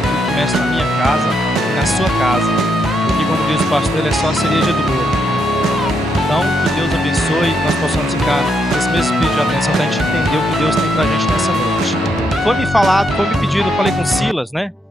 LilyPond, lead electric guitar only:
\new Staff \with { instrumentName = "Lead electric guitar" } { \time 4/4 \key fis \dorian \tempo 4 = 117 b'8 gis''8 fis''8 e''8 dis''8 b''8 a''8 gis''8 | cis''8 dis''4 cis''2 r8 | gis'8 e''8 dis''8 cis''2 r8 | a'8 fis''8 a''8 a''2 r8 |
b'8 gis''8 fis''8 e''8 dis''8 a''8 gis''8 fis''8 | a'8 e''4 cis''4. r4 | fis''4. e''8 cis''16 cis''16 gis'8 fis'4 | }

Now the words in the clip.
O culto começa na minha casa e na sua casa. E aqui, como diz o pastor, ele é só a cereja do bolo. Então, que Deus abençoe e que nós possamos ficar nesse mesmo espírito de atenção para a gente entender o que Deus tem para a gente nessa noite. Foi me falado, foi me pedido, eu falei com Silas, né?